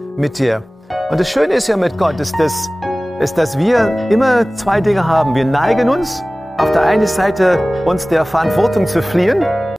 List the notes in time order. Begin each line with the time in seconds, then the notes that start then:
Already playing: B2 F#3 F#4 G#4 C#5
0.90 C#5 D#5 F#5
1.89 F#2
2.34 A#5
2.82 C#4 F#4 C#5 G#5
3.76 A2 C#4 E4 B4 C#5 E5
4.72 C2
5.16 A5
5.64 D4 E4 D5 E5 G5
6.59 D#2 D#4 F4 G4 A#4 D#5
7.51 C#2 G#4 A#4 C#5
8.44 G#2 A#4 B4 D#5
9.41 B4 C#5 F5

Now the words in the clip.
mit dir. Und das Schöne ist ja mit Gott, ist, dass, ist, dass wir immer zwei Dinge haben. Wir neigen uns, auf der einen Seite uns der Verantwortung zu fliehen